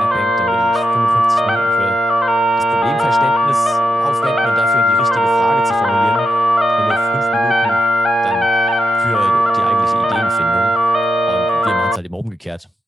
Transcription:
Already playing: A#2 A#3 D5
0.11 C5
0.48 A#4
0.76 D#5
0.83 D5
1.37 D#5
1.49 G5
1.55 F5
2.10 D5
2.22 C5
2.28 A#4
2.82 G#4
3.00 A#4
3.37 D5
3.66 D#5
3.72 D5
4.22 F5
4.27 D#5
4.38 G5
4.45 F5
4.99 D5
5.11 C5
5.17 A#4
5.70 G#4
5.85 C5
5.89 A#4
6.15 D#5 F5
6.25 D5
6.57 F5
6.61 D#5
6.90 G5
6.96 F5
7.33 G#5
7.51 G5
7.65 A#5
7.69 F5
8.05 G#5
8.31 G#5 A#5
8.42 G5
8.68 G5 A#5
8.79 F5
9.14 D5
9.46 F5
9.50 D5
10.03 D#5
10.12 G5 A#5
10.22 F5
10.76 D5
10.94 D#5
11.49 D5
11.63 F5
11.67 C5
11.92 D5

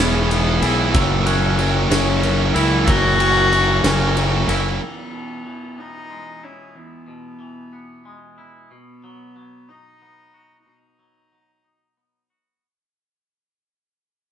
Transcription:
Already playing: E2 E3 G#3 B3 C#4 E4 G#4
0.00 E1 E3 B3 E4
0.30 G#3 B3 E4 G#4, ride
0.62 B1 B3 E4 G#4 E6, ride
0.94 F#1 F#3 A#3 C#4 E4 F#4 A#4 E6, kick, ride
1.25 A#3 C#4 E4 F#4 A#4 F#6, ride
1.58 F#3 A#3 C#4 E4 F#4 A#4, ride
1.90 F#1 F#3 A#3 C#4 E4 F#4 A#4, snare, ride
2.23 F#3 C#4 E4 A#4, ride
2.54 C#2 A#3 C#4 E4 F#4 A#4 E6, ride
2.86 F#1 F#3 A#3 C#4 E4 F#4 A#4 E6, kick, ride
3.19 A#3 C#4 E4 F#4 A#4 F#6, ride
3.51 F#3 A#3 C#4 E4 F#4 A#4, ride
3.84 F#1 F#3 A#3 C#4 E4 F#4 A#4, snare, ride
4.16 F#3 C#4 E4 A#4, ride
4.48 F#1 A#3 C#4 E4 F#4 A#4 E6, ride
4.81 E2 B3
5.13 B2
5.46 E3
5.78 B3 D#4
6.11 G#3
6.43 C#4 E4
6.75 E2 B3
7.08 B2
7.40 E3
7.73 B3
8.05 G#3
8.38 E4
8.71 B2 B3
9.04 F#3
9.36 F#3
9.69 D#4
10.02 B3
10.34 F#4
10.66 B2 D#4
10.99 F#3
11.32 F#3
11.64 D#4
11.97 B3
12.30 F#4

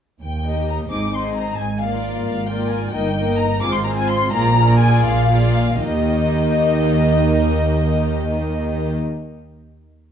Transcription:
0.20 D#2 G5
0.44 A#3 D#4 G4 D#5
0.69 A#5
0.90 G#1 G#2 C4 D#4 G#4 D#5 D6
1.13 C4 D#4 G#4 D#5 C6
1.37 A#5
1.58 G#1 G#2 G#5
1.81 A#3 F4 A#4 D5 F5
2.25 G#1 G#2 F5
2.46 A#3 F4 A#4 D5 G5
2.68 G#5
2.92 G1 G2 A#3 D#4 A#4 D#5 G5
3.15 A#3 D#4 A#4 D#5
3.37 A#5
3.62 G#1 G#2 C4 F4 G#4 C5 D6
3.73 C6
3.84 C4 F4 G#4 C5 A#5
3.97 G#5
4.08 C6
4.33 A#1 A#2 A#3 F4 G#4 D5 A#5
4.56 A#3 F4 G#4 D5
4.80 G#5
5.06 A#1 A#2 F5
5.31 A#3 F4 G#4 D5
5.82 D#2 D#3 A#3 D#4 G4 D#5

